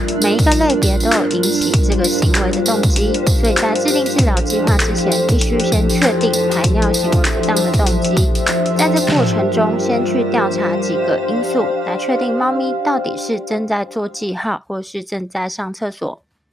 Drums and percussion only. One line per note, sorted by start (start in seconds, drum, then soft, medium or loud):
0.08 closed hi-hat soft
0.22 tambourine medium
0.39 kick loud
0.39 closed hi-hat soft
0.39 tambourine soft
0.52 closed hi-hat medium
0.52 tambourine soft
0.70 closed hi-hat soft
0.82 kick medium
0.82 tambourine medium
1.00 tambourine soft
1.12 clap loud
1.12 closed hi-hat medium
1.12 tambourine soft
1.31 closed hi-hat soft
1.43 tambourine medium
1.61 closed hi-hat soft
1.61 tambourine soft
1.74 kick loud
1.74 closed hi-hat medium
1.74 tambourine soft
1.92 closed hi-hat soft
2.04 tambourine medium
2.22 kick loud
2.22 tambourine soft
2.35 clap loud
2.35 closed hi-hat medium
2.35 tambourine soft
2.53 closed hi-hat soft
2.66 tambourine medium
2.83 kick loud
2.83 closed hi-hat soft
2.83 tambourine medium
2.96 closed hi-hat medium
2.96 tambourine soft
3.14 closed hi-hat soft
3.27 kick loud
3.27 tambourine medium
3.44 tambourine soft
3.58 clap loud
3.58 closed hi-hat medium
3.58 tambourine soft
3.75 closed hi-hat soft
3.88 tambourine medium
4.06 closed hi-hat soft
4.06 tambourine soft
4.18 kick loud
4.18 closed hi-hat medium
4.18 tambourine soft
4.37 closed hi-hat medium
4.50 tambourine medium
4.67 kick loud
4.67 tambourine soft
4.80 clap loud
4.80 closed hi-hat medium
4.80 tambourine soft
4.98 closed hi-hat medium
5.12 tambourine medium
5.29 kick medium
5.29 closed hi-hat soft
5.29 tambourine soft
5.41 closed hi-hat medium
5.41 tambourine soft
5.60 closed hi-hat soft
5.72 kick medium
5.72 tambourine medium
5.89 tambourine soft
6.03 clap loud
6.03 closed hi-hat medium
6.03 tambourine soft
6.21 closed hi-hat soft
6.33 tambourine medium
6.51 closed hi-hat soft
6.51 tambourine soft
6.64 kick loud
6.64 closed hi-hat medium
6.64 tambourine soft
6.82 closed hi-hat medium
6.94 tambourine medium
7.12 kick loud
7.12 closed hi-hat soft
7.12 tambourine soft
7.25 clap loud
7.25 closed hi-hat medium
7.25 tambourine soft
7.43 closed hi-hat medium
7.56 tambourine medium
7.74 kick loud
7.74 closed hi-hat soft
7.74 tambourine soft
7.87 closed hi-hat medium
7.87 tambourine soft
8.04 closed hi-hat soft
8.17 kick loud
8.17 tambourine medium
8.35 closed hi-hat soft
8.35 tambourine soft
8.47 clap loud
8.47 closed hi-hat medium
8.47 tambourine soft
8.66 closed hi-hat soft
8.79 tambourine medium
8.96 closed hi-hat soft
8.96 tambourine medium
9.08 snare medium
9.08 clap medium
9.08 floor tom loud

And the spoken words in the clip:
每一个类别都有引起这个行为的动机，所以在制定治疗计划之前，必须先确定排尿行为不当的动机。在这过程中，先去调查几个因素，来确定猫咪到底是正在做记号，或是正在上厕所。